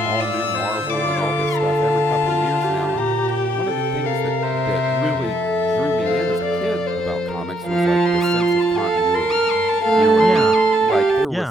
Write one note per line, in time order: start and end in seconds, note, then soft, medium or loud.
0.00 0.85 A2 soft
0.00 0.84 F4 soft
0.00 0.21 E5 soft
0.00 0.22 C6 medium
0.20 0.56 D5 soft
0.20 0.91 E6 medium
0.55 0.89 C5 soft
0.89 2.94 D3 soft
0.89 1.57 F4 soft
0.89 1.25 D5 medium
0.89 1.59 D6 medium
1.24 2.29 A4 medium
1.58 3.00 F4 soft
1.58 2.99 A5 medium
2.28 2.65 F4 soft
2.63 3.69 G4 soft
2.98 3.67 A#2 soft
2.98 3.69 G4 soft
2.98 3.32 A#5 medium
3.33 4.07 G5 medium
3.68 5.20 C3 soft
3.68 4.06 A4 soft
3.68 4.41 A4 soft
4.05 4.43 A#4 soft
4.05 4.44 F5 soft
4.42 5.25 A#4 soft
4.42 5.25 C5 soft
4.42 5.23 E5 soft
5.23 7.42 F2 soft
5.23 7.27 A4 soft
5.23 6.03 A4 soft
5.23 6.07 E5 medium
6.04 6.42 C5 soft
6.04 6.87 F5 soft
6.44 6.88 D5 soft
6.86 7.29 C5 soft
7.28 7.66 A#4 soft
7.66 8.29 F3 medium
7.66 8.79 F4 medium
7.66 7.88 F5 medium
7.66 11.25 A5 medium
7.86 8.07 A5 soft
8.06 8.24 C6 medium
8.23 8.43 F6 soft
8.41 8.62 C6 medium
8.60 8.79 A5 soft
8.77 9.15 A4 medium
8.77 8.98 F5 medium
8.96 9.16 A5 soft
9.14 9.84 A#4 medium
9.14 9.33 C6 medium
9.31 9.52 F6 soft
9.51 9.70 C6 medium
9.68 9.84 A5 medium
9.85 10.44 A3 medium
9.85 10.93 A4 medium
9.85 10.03 F5 medium
10.02 10.21 A5 soft
10.20 10.38 C6 medium
10.37 10.56 F6 soft
10.55 10.74 C6 medium
10.73 10.92 A5 soft
10.90 11.25 G4 medium
10.90 11.11 F5 medium
11.09 11.25 A5 medium